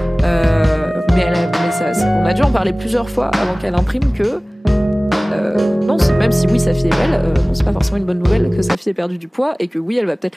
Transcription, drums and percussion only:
0.19 kick loud
0.19 closed hi-hat medium
0.44 kick medium
0.44 closed hi-hat soft
0.64 kick loud
0.64 closed hi-hat medium
1.09 kick loud
1.09 closed hi-hat medium
1.34 snare soft
1.34 closed hi-hat soft
1.53 snare loud
1.53 clap medium
1.53 closed hi-hat medium
2.00 closed hi-hat medium
2.43 kick loud
2.43 closed hi-hat medium
2.89 closed hi-hat medium
3.13 closed hi-hat soft
3.33 snare loud
3.33 clap medium
3.33 closed hi-hat medium
3.77 kick medium
3.77 closed hi-hat medium
4.02 kick medium
4.02 closed hi-hat soft
4.24 closed hi-hat medium
4.67 kick loud
4.67 closed hi-hat medium
5.11 snare medium
5.11 clap medium
5.11 closed hi-hat medium
5.58 closed hi-hat medium
5.81 closed hi-hat soft
6.01 kick loud
6.01 closed hi-hat medium
6.48 closed hi-hat medium
6.72 closed hi-hat soft
6.92 snare loud
6.92 clap medium
6.92 closed hi-hat medium
7.36 kick loud
7.36 closed hi-hat medium
7.60 kick medium
7.81 kick medium
7.81 closed hi-hat medium
8.25 kick loud
8.25 closed hi-hat medium
8.69 snare loud
8.69 clap medium
8.69 closed hi-hat medium

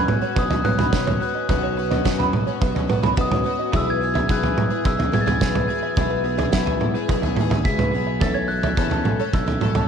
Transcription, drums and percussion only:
0.08 mid tom medium
0.36 kick loud
0.51 floor tom medium
0.65 mid tom medium
0.79 floor tom medium
0.79 mid tom medium
0.93 kick loud
0.93 snare medium
1.07 floor tom medium
1.07 mid tom medium
1.49 kick loud
1.49 floor tom medium
1.92 floor tom medium
2.05 kick loud
2.05 snare medium
2.20 floor tom medium
2.33 mid tom medium
2.62 kick loud
2.76 floor tom medium
2.90 mid tom medium
3.03 floor tom medium
3.03 mid tom medium
3.17 kick loud
3.32 floor tom medium
3.32 mid tom medium
3.73 kick medium
3.73 floor tom medium
4.15 floor tom medium
4.29 kick loud
4.43 floor tom medium
4.58 mid tom medium
4.85 kick loud
5.00 floor tom medium
5.14 mid tom medium
5.28 floor tom medium
5.28 mid tom medium
5.41 kick loud
5.41 snare medium
5.55 floor tom medium
5.55 mid tom medium
5.97 kick loud
5.97 floor tom medium
6.39 floor tom medium
6.53 kick loud
6.53 snare medium
6.67 floor tom medium
6.81 mid tom medium
7.09 kick loud
7.23 floor tom medium
7.37 mid tom medium
7.51 floor tom medium
7.51 mid tom medium
7.65 kick loud
7.79 floor tom medium
7.79 mid tom medium
8.21 kick loud
8.21 floor tom medium
8.63 floor tom medium
8.77 kick loud
8.91 floor tom medium
9.05 mid tom medium
9.33 kick loud
9.48 floor tom medium
9.61 mid tom medium
9.75 floor tom medium
9.75 mid tom medium

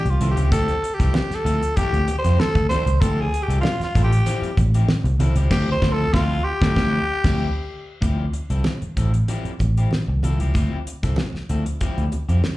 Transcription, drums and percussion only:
0.06 closed hi-hat soft
0.06 high conga soft
0.21 closed hi-hat medium
0.21 high conga medium
0.37 closed hi-hat medium
0.52 kick loud
0.52 closed hi-hat loud
0.52 muted conga soft
0.68 closed hi-hat soft
0.84 closed hi-hat medium
1.00 kick medium
1.00 snare soft
1.00 closed hi-hat medium
1.14 snare loud
1.14 high conga loud
1.31 snare soft
1.31 closed hi-hat soft
1.46 closed hi-hat medium
1.63 closed hi-hat medium
1.77 kick loud
1.77 closed hi-hat medium
1.77 muted conga medium
1.94 closed hi-hat soft
2.08 closed hi-hat medium
2.08 muted conga medium
2.24 closed hi-hat medium
2.40 snare loud
2.40 high conga medium
2.55 kick loud
2.55 closed hi-hat soft
2.55 high conga soft
2.71 closed hi-hat medium
2.71 high conga medium
2.87 closed hi-hat medium
3.02 kick loud
3.02 closed hi-hat medium
3.02 muted conga soft
3.34 closed hi-hat medium
3.50 closed hi-hat medium
3.63 snare loud
3.63 high conga loud
3.81 snare soft
3.81 closed hi-hat soft
3.95 kick loud
3.95 closed hi-hat medium
4.13 closed hi-hat medium
4.26 closed hi-hat medium
4.26 muted conga medium
4.43 closed hi-hat soft
4.57 kick medium
4.57 closed hi-hat medium
4.57 muted conga medium
4.74 closed hi-hat medium
4.89 snare loud
4.89 high conga medium
5.05 closed hi-hat soft
5.05 high conga soft
5.20 closed hi-hat medium
5.20 high conga medium
5.36 closed hi-hat medium
5.51 kick loud
5.51 snare loud
5.51 crash loud
5.82 kick loud
5.82 snare loud
6.14 kick loud
6.14 snare loud
6.62 kick loud
6.62 snare loud
6.76 kick loud
6.76 snare loud
7.24 kick loud
7.24 snare loud
7.24 crash medium
8.02 kick loud
8.02 closed hi-hat medium
8.02 muted conga soft
8.34 closed hi-hat medium
8.50 closed hi-hat soft
8.64 snare loud
8.64 high conga medium
8.82 closed hi-hat soft
8.97 kick medium
8.97 closed hi-hat medium
9.14 closed hi-hat medium
9.28 closed hi-hat medium
9.28 muted conga medium
9.45 closed hi-hat soft
9.59 kick medium
9.59 closed hi-hat medium
9.59 muted conga medium
9.77 closed hi-hat soft
9.91 snare medium
9.91 high conga medium
10.23 closed hi-hat medium
10.23 high conga medium
10.40 closed hi-hat soft
10.54 kick loud
10.54 closed hi-hat medium
10.54 muted conga soft
10.87 closed hi-hat medium
11.03 kick medium
11.03 snare soft
11.03 closed hi-hat soft
11.16 snare loud
11.16 high conga medium
11.35 snare soft
11.49 closed hi-hat medium
11.66 closed hi-hat medium
11.81 kick medium
11.81 closed hi-hat medium
11.81 muted conga medium
11.98 closed hi-hat soft
12.12 closed hi-hat medium
12.12 muted conga soft
12.29 closed hi-hat soft
12.44 snare loud
12.44 high conga medium

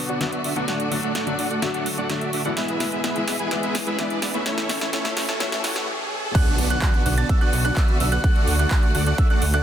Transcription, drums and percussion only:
0.21 snare medium
0.21 closed hi-hat medium
0.33 closed hi-hat soft
0.44 open hi-hat loud
0.56 closed hi-hat soft
0.68 snare medium
0.68 closed hi-hat medium
0.80 closed hi-hat soft
0.92 open hi-hat loud
1.03 closed hi-hat soft
1.15 snare medium
1.15 closed hi-hat medium
1.27 closed hi-hat soft
1.39 open hi-hat loud
1.51 closed hi-hat soft
1.62 snare medium
1.62 closed hi-hat medium
1.74 closed hi-hat soft
1.86 open hi-hat loud
1.98 closed hi-hat soft
2.10 snare medium
2.10 closed hi-hat medium
2.21 closed hi-hat soft
2.33 open hi-hat loud
2.45 closed hi-hat soft
2.57 snare medium
2.57 closed hi-hat medium
2.68 closed hi-hat soft
2.80 snare medium
2.80 open hi-hat loud
2.92 closed hi-hat soft
3.04 snare medium
3.04 closed hi-hat medium
3.16 closed hi-hat soft
3.28 snare medium
3.28 open hi-hat loud
3.39 closed hi-hat soft
3.51 snare medium
3.51 closed hi-hat medium
3.63 closed hi-hat soft
3.75 snare medium
3.75 open hi-hat loud
3.87 closed hi-hat soft
3.99 snare medium
3.99 closed hi-hat medium
4.10 closed hi-hat soft
4.22 snare medium
4.22 open hi-hat loud
4.34 closed hi-hat soft
4.46 snare medium
4.46 closed hi-hat medium
4.58 snare medium
4.58 closed hi-hat soft
4.69 snare medium
4.69 open hi-hat loud
4.81 snare medium
4.81 closed hi-hat soft
4.93 snare loud
4.93 closed hi-hat medium
5.05 snare medium
5.05 closed hi-hat soft
5.17 snare loud
5.17 open hi-hat loud
5.29 snare medium
5.40 snare loud
5.40 closed hi-hat medium
5.52 snare medium
5.52 closed hi-hat soft
5.64 snare loud
5.64 open hi-hat loud
5.76 snare medium
5.76 closed hi-hat soft
6.35 kick loud
6.35 closed hi-hat medium
6.35 crash loud
6.47 closed hi-hat soft
6.58 open hi-hat loud
6.70 closed hi-hat medium
6.82 kick loud
6.82 clap loud
6.82 closed hi-hat medium
6.94 closed hi-hat soft
7.06 open hi-hat loud
7.18 closed hi-hat medium
7.29 kick loud
7.29 closed hi-hat medium
7.41 closed hi-hat soft
7.53 open hi-hat loud
7.65 closed hi-hat medium
7.77 kick loud
7.77 clap loud
7.77 closed hi-hat medium
7.88 closed hi-hat soft
8.00 open hi-hat loud
8.12 closed hi-hat medium
8.24 kick loud
8.24 closed hi-hat medium
8.36 closed hi-hat soft
8.48 open hi-hat loud
8.59 closed hi-hat medium
8.71 kick loud
8.71 clap loud
8.71 closed hi-hat medium
8.83 closed hi-hat soft
8.95 open hi-hat loud
9.06 closed hi-hat medium
9.18 kick loud
9.18 closed hi-hat medium
9.30 closed hi-hat soft
9.42 open hi-hat loud
9.54 closed hi-hat medium

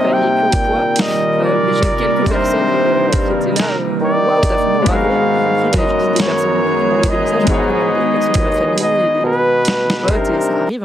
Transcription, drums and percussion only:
0.52 kick medium
0.52 closed hi-hat medium
0.96 snare loud
0.96 closed hi-hat medium
1.83 kick medium
1.83 closed hi-hat medium
2.26 kick loud
2.26 closed hi-hat medium
3.13 kick medium
3.13 closed hi-hat medium
3.56 snare loud
3.56 closed hi-hat medium
4.43 kick medium
4.43 closed hi-hat medium
4.86 kick loud
4.86 closed hi-hat medium
5.73 kick loud
5.73 closed hi-hat medium
6.16 snare loud
6.16 closed hi-hat medium
7.03 kick medium
7.03 closed hi-hat medium
7.47 kick loud
7.47 closed hi-hat medium
8.34 kick loud
8.34 closed hi-hat medium
8.78 closed hi-hat medium
9.65 snare medium
9.65 closed hi-hat medium
9.90 snare medium
10.08 kick loud
10.08 closed hi-hat medium

